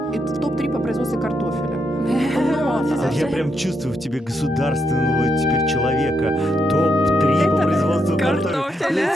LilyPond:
<<
  \new Staff \with { instrumentName = "Trumpet section" } { \time 4/4 \key bes \mixolydian \tempo 4 = 58 g'4 f'4 bes'4 r4 | g''2 ees''4. d''8 | }
  \new Staff \with { instrumentName = "French horn section" } { \time 4/4 \key bes \mixolydian ees'4 d'2. | g'1 | }
  \new Staff \with { instrumentName = "Euphonium" } { \time 4/4 \key bes \mixolydian bes1~ | bes4.~ bes16 r16 c'4 b4 | }
  \new Staff \with { instrumentName = "Euphonium" } { \clef bass \time 4/4 \key bes \mixolydian f2.~ f8. r16 | ees2. f4 | }
  \new Staff \with { instrumentName = "Tuba" } { \clef bass \time 4/4 \key bes \mixolydian d,2.~ d,8. r16 | ees,2 g,2 | }
>>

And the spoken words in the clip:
И в топ-3 по производству картофеля. Но- Вот это А я прям чувствую в тебе государственного теперь человека. Топ-3 по производству картофеля.